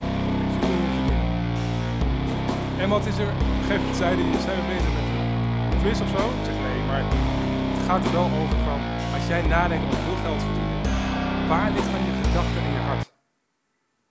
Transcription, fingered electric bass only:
Already playing: C1
0.62 C2
1.09 A#1
2.01 C1
3.41 C1
4.34 C2
4.80 A#1
5.72 C1
6.19 G#1
7.12 C1
8.04 C2
8.51 A#1
9.45 C1
9.92 G#1
10.85 C1
11.77 C2
12.25 A#1

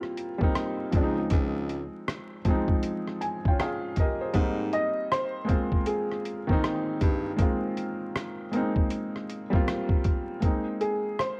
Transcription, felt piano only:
Already playing: G3 A#3 C4 D#4 E4 F4
0.38 G3 A#3 C4
0.44 D#4
0.92 F3 G#3 C4
0.97 D4
1.03 D#4
2.45 F3 G#3 C4
2.50 D#4
3.21 G#5
3.48 C#4 F4 G5
3.61 F4 G#4 F5
4.00 G4 A#4 D#5
4.21 G#4 C5
4.34 G3 A#3 C4
4.39 D#4
5.44 G#3 A#3 C4
5.50 F4
6.47 D#3 A#3 C4
6.52 D#4
7.36 G#3 A#3 C4
7.42 F4
8.51 G#3 A#3 C4
8.57 D#4
9.50 G3 A#3 C4
9.55 F4
10.40 G#3 A#3 C4
10.45 D#4

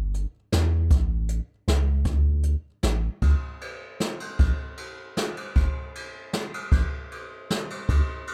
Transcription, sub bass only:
Already playing: G1
0.53 E2
0.91 A1
1.68 C#2
2.05 D2
2.83 A1
3.22 D2
4.40 A#1
5.56 G1
6.72 A1
7.89 D2

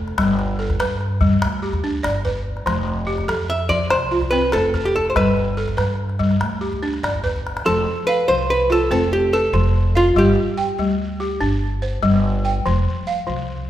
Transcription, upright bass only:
Already playing: F1
0.18 G1
0.80 G2
1.43 D2
2.05 G1
2.66 F1
3.29 F2
3.91 C2
4.54 F1
5.16 G1
5.78 G2
6.41 D2
7.03 G1
7.65 F1
8.28 C2
8.90 F1
9.53 F1
10.16 G1
10.78 D2
11.41 G1
12.02 G1
12.66 F1
13.28 C2

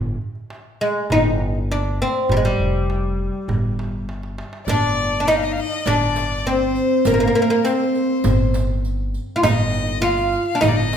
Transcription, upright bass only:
Already playing: G1
1.10 G1
2.29 G1
2.59 F1
3.48 G1
4.67 G1
5.86 G1
7.05 G1
8.24 G1
9.43 G1
10.62 G1

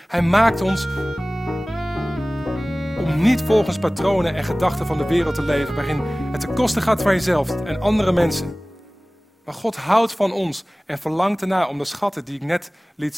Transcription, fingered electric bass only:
0.18 F#1
0.47 A#1
0.68 C#2
1.17 A#1
1.68 G#1
1.97 D2
2.17 C#2
2.46 B1
2.67 D#2
2.97 C#2
3.18 D#2
3.68 G2
3.99 A1
4.19 G#1
4.49 A#1
4.69 C#2
4.98 B1
5.19 G#1
5.69 A#1
5.99 D2
6.19 C#2
6.49 B1
6.70 D#2
7.00 C#2
7.20 B1
7.70 G#1
7.99 G1
8.19 F#1

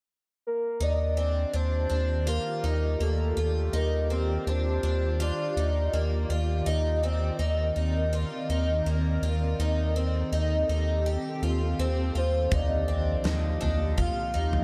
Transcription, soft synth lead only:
0.47 A#4
0.83 D5
1.56 C5
2.28 A#4
3.03 A4
3.76 A#4
4.49 C5
5.22 D5
12.18 C5
12.55 D5
13.26 D#5
14.01 F5

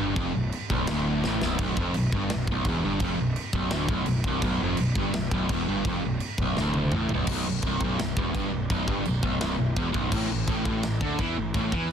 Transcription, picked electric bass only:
0.00 G1
0.16 F1
0.35 B0
0.70 B0
0.89 D1
1.25 A1
1.43 B0
1.59 B0
1.77 F1
1.96 B0
2.13 G1
2.33 B0
2.48 B0
2.65 E1
2.85 G1
3.01 F1
3.19 B0
3.53 B0
3.71 D1
3.89 B0
4.06 B0
4.24 C1
4.42 B0
4.61 F1
4.78 B0
4.95 G1
5.12 B0
5.31 B0
5.50 E1
5.68 G1
5.85 F1
6.04 B0
6.38 B0
6.58 D1
6.93 A1
7.10 B0
7.28 B0
7.47 B0
7.63 C1
7.80 B0
8.01 B0
8.17 E1
8.34 G1
8.51 B0
8.70 B0
8.88 G1
9.06 B0
9.23 B0
9.41 C1
9.59 B0
9.77 E1
9.94 B0
10.12 A1
10.30 A1
10.48 A1
10.66 A1
10.84 A1
11.01 D2
11.19 E2
11.38 A1
11.54 A1
11.72 E2

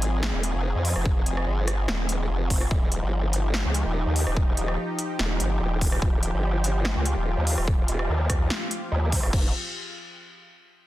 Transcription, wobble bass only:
Already playing: G#1
0.34 D#1
0.54 F1
0.75 F2
0.96 F1
1.16 F1
1.26 F1
1.47 G1
1.88 D#1
2.30 F1
2.50 F1
2.71 D#1
2.92 D#1
3.03 G1
3.65 C#2
3.85 D#1
4.06 D#2
4.27 D#1
4.47 D#1
4.57 D#1
5.19 D#1
5.40 G1
5.61 D#1
6.02 D#1
6.23 D#1
6.34 G1
6.96 C#2
7.16 D#1
7.37 D#2
7.58 D#1
7.78 D#1
7.88 D#1
8.09 D#2
8.30 D#2
8.92 D#2
9.33 F1

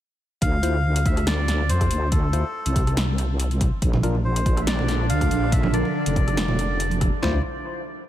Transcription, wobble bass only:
0.42 D2
1.69 F2
1.91 D2
2.66 C2
3.82 A#1
5.10 D2
5.31 A#1
6.06 F1
7.23 D2

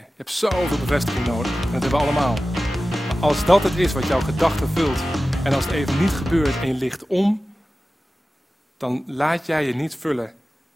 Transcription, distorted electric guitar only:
0.51 A#2 F3 A#3
0.70 A#2 F3
0.88 A#2 F3
1.08 A#2 F3 A#3
1.27 A#2 F3
1.44 A#2 F3 A#3
1.64 A#2 F3
1.83 A#2 F3
2.00 A#2 F3 A#3
2.19 A#2 F3
2.37 A#2 F3
2.55 A#2 F3 A#3
2.75 A#2 F3
2.92 A#2 F3 A#3
3.09 A#2 F3
3.29 G#2 D#3 G#3
3.47 G#2 D#3 G#3
3.66 G#2 D#3
3.85 G#2 D#3
4.02 G#2 D#3 G#3
4.20 G#2 D#3
4.38 G#2 D#3 G#3
4.58 G#2 D#3
4.76 F2 C3 F3
4.95 F2 C3 F3
5.15 F2 C3
5.34 F2 C3
5.53 F2 C3 F3
5.71 F2 C3
5.91 F2 C3 F3
6.10 F2 C3
6.26 F2 C3
6.45 A#2 F3 A#3

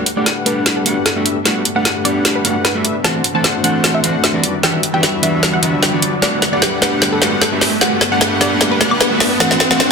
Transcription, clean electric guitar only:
0.16 G3 A3 B3 D4 G4
0.45 G3 A3 B3 D4 G4
0.85 G3 A3 B3 D4 F#4
1.15 G3 A3 B3 D4 F#4
1.44 G3 A3 B3 D4 F#4
1.75 G3 A3 B3 D4 G4
2.04 G3 A3 B3 D4 G4
2.44 G3 A3 B3 D4 F#4
2.74 G3 A3 B3 D4 F#4
3.03 E3 A3 C4 D4 F#4
3.34 E3 A3 C4 D4 A4
3.63 E3 A3 C4 D4 A4
4.03 E3 A3 C4 D4 F#4
4.33 E3 A3 C4 D4 F#4
4.62 E3 G3 B3 D4 F#4
4.93 E3 G3 B3 D4 G4
5.22 E3 G3 B3 D4
5.62 E3 G3 B3 D4 F#4
5.92 E3 G3 B3 D4 F#4
6.21 G3 A3 B3 D4 F#4
6.52 G3 A3 B3 D4 G4
6.81 G3 A3 B3 D4 G4
7.21 G3 A3 B3 D4 F#4
7.51 G3 A3 B3 D4 F#4
7.80 G3 A3 B3 D4 F#4
8.11 G3 A3 B3 D4 G4
8.40 G3 A3 B3 D4 G4
8.80 G3 A3 B3 D4 F#4
9.10 G3 A3 B3 D4 F#4
9.39 E3 A3 C4 D4 F#4
9.70 E3 A3 C4 D4 A4

